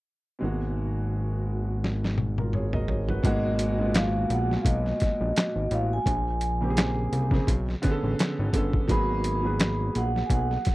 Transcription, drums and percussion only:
1.84 snare soft
2.04 snare soft
2.18 high tom medium
2.38 high tom medium
2.53 mid tom medium
2.73 mid tom medium
2.88 floor tom medium
3.09 floor tom medium
3.24 kick medium
3.24 closed hi-hat medium
3.59 closed hi-hat medium
3.94 snare loud
3.94 clap medium
3.94 closed hi-hat medium
4.30 closed hi-hat medium
4.51 snare soft
4.65 kick medium
4.65 closed hi-hat medium
4.86 snare soft
5.00 kick medium
5.00 snare soft
5.00 closed hi-hat medium
5.36 snare medium
5.36 clap medium
5.36 closed hi-hat medium
5.71 closed hi-hat medium
6.06 kick medium
6.06 closed hi-hat medium
6.41 closed hi-hat medium
6.77 snare loud
6.77 clap medium
6.77 closed hi-hat medium
7.13 closed hi-hat medium
7.31 kick medium
7.31 snare soft
7.47 kick medium
7.47 closed hi-hat medium
7.69 snare soft
7.83 kick medium
7.83 snare soft
7.83 closed hi-hat medium
8.19 snare medium
8.19 clap medium
8.19 closed hi-hat medium
8.53 kick medium
8.53 closed hi-hat medium
8.73 kick medium
8.88 kick medium
8.88 closed hi-hat medium
9.24 closed hi-hat medium
9.60 snare loud
9.60 clap medium
9.60 closed hi-hat medium
9.95 closed hi-hat medium
10.16 snare soft
10.30 kick medium
10.30 closed hi-hat medium
10.51 snare soft
10.65 kick medium
10.65 snare soft
10.65 closed hi-hat medium

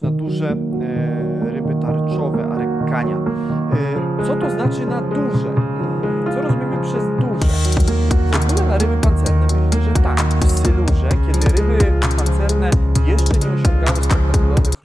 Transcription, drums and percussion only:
7.42 kick loud
7.42 closed hi-hat loud
7.42 crash loud
7.65 closed hi-hat medium
7.72 closed hi-hat medium
7.77 kick loud
7.77 closed hi-hat medium
7.88 closed hi-hat medium
8.11 kick loud
8.11 closed hi-hat medium
8.34 clap loud
8.34 closed hi-hat medium
8.42 closed hi-hat medium
8.49 closed hi-hat medium
8.57 closed hi-hat medium
8.80 closed hi-hat medium
9.03 kick medium
9.03 closed hi-hat medium
9.26 closed hi-hat loud
9.49 closed hi-hat medium
9.72 closed hi-hat medium
9.95 kick loud
9.95 closed hi-hat medium
10.18 clap loud
10.18 closed hi-hat medium
10.31 closed hi-hat soft
10.42 kick loud
10.42 closed hi-hat medium
10.49 closed hi-hat medium
10.57 closed hi-hat medium
10.65 kick loud
10.65 closed hi-hat medium
10.88 kick medium
10.88 closed hi-hat medium
11.11 kick loud
11.11 closed hi-hat loud
11.34 closed hi-hat medium
11.42 closed hi-hat medium
11.46 kick loud
11.46 closed hi-hat medium
11.57 closed hi-hat medium
11.80 kick loud
11.80 closed hi-hat medium
12.03 clap loud
12.03 closed hi-hat medium
12.11 closed hi-hat medium
12.19 closed hi-hat medium
12.26 closed hi-hat medium
12.49 closed hi-hat medium
12.72 kick medium
12.72 closed hi-hat medium
12.95 closed hi-hat loud
13.19 closed hi-hat medium
13.26 closed hi-hat medium
13.31 kick loud
13.31 closed hi-hat medium
13.41 closed hi-hat medium
13.65 kick loud
13.65 closed hi-hat medium
13.88 clap loud
13.88 closed hi-hat medium
13.95 closed hi-hat medium
14.03 closed hi-hat medium
14.11 kick medium
14.11 clap medium
14.11 closed hi-hat medium
14.34 kick loud
14.34 closed hi-hat medium
14.57 kick medium
14.57 closed hi-hat soft
14.57 open hi-hat medium
14.65 closed hi-hat medium

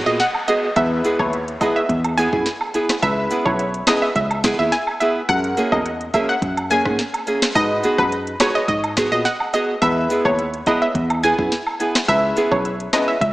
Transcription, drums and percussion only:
0.20 snare medium
0.20 closed hi-hat medium
0.34 high woodblock medium
0.48 closed hi-hat medium
0.48 cabasa medium
0.76 kick loud
0.76 closed hi-hat medium
0.76 high woodblock medium
1.05 closed hi-hat medium
1.05 cabasa medium
1.19 kick loud
1.19 high woodblock medium
1.33 closed hi-hat medium
1.48 closed hi-hat medium
1.61 kick loud
1.61 closed hi-hat medium
1.61 cabasa medium
1.61 high woodblock medium
1.89 kick loud
1.89 closed hi-hat medium
2.04 closed hi-hat medium
2.04 high woodblock medium
2.18 closed hi-hat medium
2.18 cabasa medium
2.33 kick loud
2.46 snare medium
2.46 closed hi-hat medium
2.61 high woodblock medium
2.74 closed hi-hat medium
2.74 cabasa medium
2.89 cross-stick loud
2.89 snare loud
3.03 kick loud
3.03 closed hi-hat medium
3.03 high woodblock medium
3.31 closed hi-hat medium
3.31 cabasa medium
3.46 kick loud
3.46 high woodblock medium
3.59 closed hi-hat medium
3.74 closed hi-hat medium
3.87 cross-stick loud
3.87 snare loud
3.87 closed hi-hat medium
3.87 cabasa medium
3.87 high woodblock medium
4.16 kick loud
4.16 closed hi-hat medium
4.31 closed hi-hat medium
4.31 high woodblock medium
4.44 kick loud
4.44 cross-stick medium
4.44 snare loud
4.44 closed hi-hat medium
4.44 cabasa medium
4.72 snare medium
4.72 closed hi-hat medium
4.87 high woodblock medium
5.01 closed hi-hat medium
5.01 cabasa medium
5.29 kick loud
5.29 closed hi-hat medium
5.29 high woodblock medium
5.44 closed hi-hat medium
5.57 closed hi-hat medium
5.57 cabasa medium
5.72 kick loud
5.72 high woodblock medium
5.86 closed hi-hat medium
6.01 closed hi-hat medium
6.14 kick loud
6.14 closed hi-hat medium
6.14 cabasa medium
6.14 high woodblock medium
6.42 kick loud
6.42 closed hi-hat medium
6.57 closed hi-hat medium
6.57 high woodblock medium
6.71 closed hi-hat medium
6.71 cabasa medium
6.85 kick loud
6.85 cross-stick loud
6.99 snare medium
6.99 closed hi-hat medium
7.14 closed hi-hat medium
7.14 high woodblock medium
7.27 closed hi-hat medium
7.27 cabasa medium
7.42 cross-stick medium
7.42 snare loud
7.55 kick loud
7.55 closed hi-hat medium
7.55 high woodblock medium
7.83 closed hi-hat medium
7.83 cabasa medium
7.98 kick loud
7.98 high woodblock medium
8.12 closed hi-hat medium
8.27 closed hi-hat medium
8.40 cross-stick loud
8.40 snare loud
8.40 closed hi-hat medium
8.40 cabasa medium
8.40 high woodblock medium
8.68 kick loud
8.68 closed hi-hat medium
8.84 closed hi-hat medium
8.84 high woodblock medium
8.97 kick loud
8.97 cross-stick medium
8.97 snare loud
8.97 closed hi-hat medium
8.97 cabasa medium
9.25 snare medium
9.25 closed hi-hat medium
9.40 high woodblock medium
9.54 closed hi-hat medium
9.54 cabasa medium
9.82 kick loud
9.82 closed hi-hat medium
9.82 high woodblock medium
10.10 closed hi-hat medium
10.10 cabasa medium
10.25 kick loud
10.25 high woodblock medium
10.39 closed hi-hat medium
10.54 closed hi-hat medium
10.66 kick loud
10.66 closed hi-hat medium
10.66 cabasa medium
10.66 high woodblock medium
10.95 kick loud
10.95 closed hi-hat medium
11.10 closed hi-hat medium
11.10 high woodblock medium
11.23 closed hi-hat medium
11.23 cabasa medium
11.39 kick loud
11.52 snare medium
11.52 closed hi-hat medium
11.67 high woodblock medium
11.80 closed hi-hat medium
11.80 cabasa medium
11.95 cross-stick loud
11.95 snare loud
12.08 kick loud
12.08 closed hi-hat medium
12.08 high woodblock medium
12.37 closed hi-hat medium
12.37 cabasa medium
12.51 kick loud
12.51 high woodblock medium
12.65 closed hi-hat medium
12.80 closed hi-hat medium
12.93 cross-stick loud
12.93 snare loud
12.93 closed hi-hat medium
12.93 cabasa medium
12.93 high woodblock medium
13.21 kick loud
13.21 closed hi-hat medium

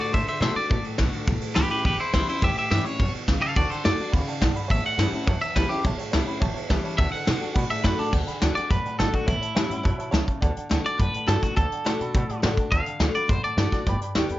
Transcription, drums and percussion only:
0.14 kick loud
0.14 ride medium
0.28 ride medium
0.42 snare loud
0.42 ride medium
0.56 ride medium
0.70 kick loud
0.70 ride medium
0.84 ride medium
0.98 kick medium
0.98 snare loud
0.98 ride medium
1.13 ride medium
1.27 kick loud
1.27 ride medium
1.41 ride medium
1.56 snare loud
1.56 ride loud
1.71 ride medium
1.85 kick loud
1.85 ride medium
1.99 ride medium
2.14 kick medium
2.14 snare loud
2.14 ride medium
2.28 ride medium
2.42 kick loud
2.42 ride medium
2.56 ride medium
2.71 snare loud
2.71 ride medium
2.85 ride medium
2.99 kick loud
2.99 ride medium
3.14 ride medium
3.28 kick medium
3.28 snare loud
3.28 ride medium
3.42 ride medium
3.56 kick loud
3.56 ride loud
3.71 ride medium
3.85 snare loud
3.85 ride loud
4.00 ride medium
4.13 kick loud
4.13 ride loud
4.28 ride medium
4.42 kick medium
4.42 snare loud
4.42 ride medium
4.56 ride medium
4.70 kick loud
4.70 ride medium
4.85 ride medium
4.99 snare loud
4.99 ride medium
5.14 ride medium
5.27 kick loud
5.27 ride medium
5.42 ride medium
5.56 kick medium
5.56 snare loud
5.56 ride medium
5.71 ride medium
5.85 kick loud
5.85 ride medium
5.99 ride medium
6.13 snare loud
6.13 ride medium
6.28 ride medium
6.42 kick loud
6.42 ride medium
6.56 ride medium
6.70 kick medium
6.70 snare loud
6.70 ride medium
6.84 ride medium
6.98 kick loud
6.98 ride medium
7.13 ride medium
7.27 snare loud
7.27 ride medium
7.42 ride medium
7.56 kick loud
7.56 ride medium
7.70 ride medium
7.84 kick medium
7.84 snare loud
7.84 ride medium
7.99 ride medium
8.13 kick loud
8.13 crash loud
8.28 closed hi-hat medium
8.42 snare loud
8.42 closed hi-hat medium
8.57 closed hi-hat medium
8.71 kick loud
8.71 closed hi-hat medium
8.86 closed hi-hat medium
9.00 snare loud
9.00 closed hi-hat loud
9.14 kick medium
9.14 closed hi-hat medium
9.28 kick loud
9.28 closed hi-hat medium
9.42 closed hi-hat medium
9.56 snare loud
9.56 closed hi-hat medium
9.71 closed hi-hat medium
9.85 kick loud
9.85 closed hi-hat medium
9.99 closed hi-hat medium
10.14 snare loud
10.14 closed hi-hat medium
10.28 kick medium
10.28 closed hi-hat medium
10.42 kick loud
10.42 closed hi-hat medium
10.57 closed hi-hat medium
10.71 snare loud
10.71 closed hi-hat medium
10.85 closed hi-hat medium
10.99 kick loud
10.99 closed hi-hat medium
11.14 closed hi-hat medium
11.28 snare loud
11.28 closed hi-hat medium
11.43 kick medium
11.43 snare soft
11.43 closed hi-hat medium
11.57 kick loud
11.57 closed hi-hat medium
11.72 closed hi-hat medium
11.86 snare loud
11.86 closed hi-hat medium
12.01 closed hi-hat medium
12.15 kick loud
12.15 closed hi-hat medium
12.29 closed hi-hat medium
12.43 snare loud
12.43 closed hi-hat medium
12.57 kick medium
12.57 closed hi-hat medium
12.72 kick loud
12.72 closed hi-hat medium
12.86 closed hi-hat medium
13.00 snare loud
13.00 closed hi-hat medium
13.15 closed hi-hat medium
13.29 kick loud
13.29 closed hi-hat medium
13.44 closed hi-hat medium
13.58 snare loud
13.58 closed hi-hat medium
13.72 kick medium
13.72 snare soft
13.72 closed hi-hat medium
13.86 kick loud
13.86 closed hi-hat medium
14.01 closed hi-hat medium
14.15 snare loud
14.15 closed hi-hat medium
14.29 closed hi-hat medium

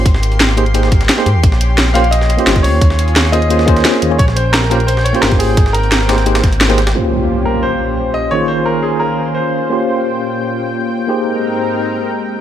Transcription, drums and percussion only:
0.06 kick loud
0.06 closed hi-hat medium
0.14 snare soft
0.23 closed hi-hat medium
0.32 closed hi-hat soft
0.40 snare loud
0.40 closed hi-hat medium
0.49 snare medium
0.57 closed hi-hat medium
0.66 closed hi-hat soft
0.74 closed hi-hat medium
0.83 snare medium
0.92 kick loud
0.92 closed hi-hat medium
1.01 snare soft
1.01 closed hi-hat soft
1.09 snare loud
1.09 closed hi-hat medium
1.18 snare soft
1.26 closed hi-hat medium
1.43 kick loud
1.43 closed hi-hat medium
1.52 snare soft
1.61 closed hi-hat medium
1.78 snare loud
1.78 closed hi-hat medium
1.87 snare soft
1.95 snare soft
1.95 closed hi-hat medium
2.04 closed hi-hat soft
2.12 closed hi-hat medium
2.21 snare soft
2.30 closed hi-hat medium
2.39 closed hi-hat soft
2.47 snare loud
2.47 closed hi-hat medium
2.56 kick loud
2.56 snare soft
2.64 closed hi-hat medium
2.64 open hi-hat medium
2.81 kick loud
2.81 closed hi-hat medium
2.90 snare soft
2.99 closed hi-hat medium
3.08 closed hi-hat soft
3.16 snare loud
3.16 closed hi-hat medium
3.25 snare medium
3.33 closed hi-hat medium
3.42 closed hi-hat soft
3.50 closed hi-hat medium
3.59 snare medium
3.68 kick loud
3.68 closed hi-hat medium
3.76 snare soft
3.76 closed hi-hat soft
3.85 snare loud
3.85 closed hi-hat medium
3.94 snare soft
4.02 closed hi-hat medium
4.19 kick loud
4.19 closed hi-hat medium
4.28 snare soft
4.36 closed hi-hat medium
4.54 snare loud
4.54 closed hi-hat medium
4.63 snare soft
4.71 closed hi-hat medium
4.80 closed hi-hat soft
4.88 closed hi-hat medium
4.97 snare soft
5.05 closed hi-hat medium
5.14 closed hi-hat soft
5.23 snare loud
5.23 closed hi-hat medium
5.32 kick loud
5.32 snare soft
5.40 closed hi-hat medium
5.40 open hi-hat medium
5.57 kick loud
5.57 closed hi-hat medium
5.57 closed hi-hat loud
5.66 snare medium
5.74 closed hi-hat medium
5.83 closed hi-hat soft
5.92 snare loud
5.92 closed hi-hat loud
5.92 closed hi-hat medium
6.01 snare medium
6.09 snare loud
6.09 closed hi-hat medium
6.18 snare soft
6.18 closed hi-hat soft
6.26 closed hi-hat medium
6.35 snare loud
6.35 closed hi-hat medium
6.35 closed hi-hat soft
6.44 kick loud
6.44 snare soft
6.44 closed hi-hat medium
6.52 closed hi-hat medium
6.52 closed hi-hat soft
6.61 snare loud
6.61 closed hi-hat medium
6.61 closed hi-hat loud
6.70 snare soft
6.70 closed hi-hat soft
6.78 snare soft
6.78 closed hi-hat medium
6.87 snare loud
6.87 closed hi-hat medium

